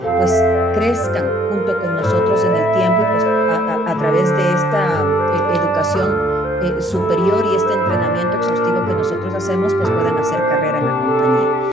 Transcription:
X:1
M:4/4
L:1/16
Q:1/4=61
K:F
V:1 name="Flute"
f e d2 c A B d c d e2 d c2 B | A c2 B A c d2 A2 c B A G A c | d c B2 A F G2 A B c2 B A2 G |]
V:2 name="Oboe"
C4 F4 E8 | D4 D4 F2 z2 E4 | D4 F4 D8 |]
V:3 name="Lute"
[A,CA]8 [A,CA]8 | [A,DF]16 | [DF]8 [CE]8 |]
V:4 name="Lute" clef=bass
F,,4 G,,4 A,,4 A,4 | D,4 G,,4 D,,4 G,,4 | B,,4 G,,4 B,,4 C,4 |]
V:5 name="Cello" clef=bass
F,,4 G,,4 A,,4 A,4 | D,4 G,,4 D,,4 G,,4 | B,,4 G,,4 B,,4 C,4 |]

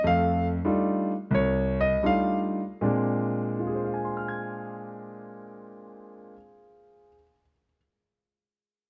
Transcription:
X:1
M:4/4
L:1/8
Q:"Swing" 1/4=79
K:Bbmix
V:1 name="Grand piano"
f z3 _d e f z | z2 [FAcfac'f'a']6- | [FAcfac'f'a']8 |]
V:2 name="Grand piano"
[F,,=A,]2 [G,A,DEF] z C,,2 [G,A,DEF] z | [B,,A,CD]8- | [B,,A,CD]8 |]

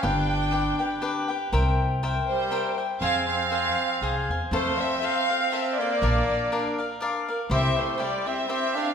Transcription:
X:1
M:3/4
L:1/8
Q:"Swing" 1/4=121
K:Fm
V:1 name="Violin section"
g4 z2 | z3 c2 z | f f4 z | [K:F] c e f2 e d- |
d3 z3 | e c d e e f |]
V:2 name="Cavaquinho"
[=DG=Bg]2 [DGBg] [GBg] [DGBg] [GBg] | [Bc=eg]2 [Bceg]2 [Bceg] [ceg] | [Acfa]2 [Acfa]2 [Acfa] [cfa] | [K:F] [FAcf]2 [FAcf] [Acf] [FAcf] [Acf] |
[DBdf]2 [DBdf] [Bdf] [DBdf] [Bdf] | [EGce]2 [EGce] [Gce] [EGce] [Gce] |]
V:3 name="Trumpet"
=D4 z2 | z3 G,2 z | C C4 z | [K:F] A, C C2 C B,- |
B,3 z3 | C A, G, C C D |]
V:4 name="Upright bass" clef=bass
G,,,4 z2 | C,,4 z2 | F,,4 C,, =E,, | [K:F] F,, z4 z |
B,,, z4 z | C,, z4 z |]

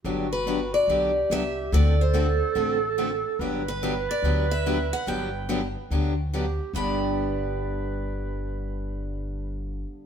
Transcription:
X:1
M:4/4
L:1/8
Q:"Swing" 1/4=143
K:G
V:1 name="Steel-string acoustic guitar"
z B2 d3 e2 | d c3 z4 | z B2 d2 e2 f | g6- g z |
b8- | b8 |]
V:2 name="Clarinet"
F4 G4 | A8 | B8- | B4- B z G2 |
B8- | B8 |]
V:3 name="Steel-string acoustic guitar"
[D,F,B,DG] z [D,F,B,DG] z [D,F,B,DG] z [D,F,B,DG] z | [D,A,CFA] z [D,A,CFA] z [D,A,CFA] z [D,A,CFA] z | [D,F,B,DG] z [D,F,B,DG] z [D,F,B,DG] z [D,F,B,DG] z | [D,F,B,DG] z [D,F,B,DG] z [D,F,B,DG] z [D,F,B,DG] z |
[G,,D,B,DG]8- | [G,,D,B,DG]8 |]
V:4 name="Steel-string acoustic guitar"
[D,F,B,DG] z [D,F,B,DG] z [D,F,B,DG] z [D,F,B,DG] z | [D,A,CFA] z [D,A,CFA] z [D,A,CFA] z [D,A,CFA] z | [D,F,B,DG] z [D,F,B,DG] z [D,F,B,DG] z [D,F,B,DG] z | [D,F,B,DG] z [D,F,B,DG] z [D,F,B,DG] z [D,F,B,DG] z |
[G,,D,B,DG]8- | [G,,D,B,DG]8 |]
V:5 name="Upright bass" clef=bass
G,,,4 B,,,2 C,,2 | D,,4 A,,,4 | G,,,4 D,,4 | G,,,4 D,,4 |
G,,,8- | G,,,8 |]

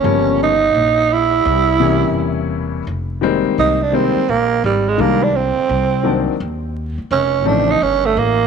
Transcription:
X:1
M:4/4
L:1/16
Q:"Swing 16ths" 1/4=85
K:Cm
V:1 name="Tenor saxophone"
_D2 E4 =E8 z2 | z4 E D C2 B,2 G, A, B, D C2- | C4 z4 _D2 =D E _D =A, B,2 |]
V:2 name="Grand piano" clef=bass
[_D,F,G,B,_D]2 z8 [C,=E,G,B,D]6 | z2 [E,G,A,B,C]2 z2 [E,G,A,B,C]2 z4 [E,G,A,B,D]2 z2 | z2 [E,_G,B,CD]2 z6 [_D,F,=A,CE]2 z4 |]
V:3 name="Upright bass" clef=bass
G,,,4 B,,,4 C,,4 =E,,,4 | F,,,3 z C,,3 z B,,,2 A,,,2 C,,3 z | C,,3 z E,,3 z F,,,2 =A,,,2 G,,,2 A,,,2 |]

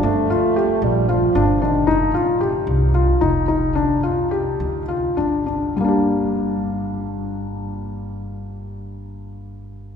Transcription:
X:1
M:7/8
L:1/8
Q:1/4=105
K:Gm
V:1 name="Felt piano"
D F G2 F D D | E F G2 F E E | D F G2 F D D | [G,B,DG]6- [G,B,DG]- |
[G,B,DG]6- [G,B,DG] |]
V:2 name="French horn" clef=bass
A,3 G, F,2 E, | z6 z | z6 z | z6 z |
z6 z |]
V:3 name="Upright bass" clef=bass
G,,, z2 B,,,2 G,,,2 | F,,, z2 C,,2 F,,,2 | G,,, z2 D,,2 G,,,2 | G,,,6- G,,,- |
G,,,6- G,,, |]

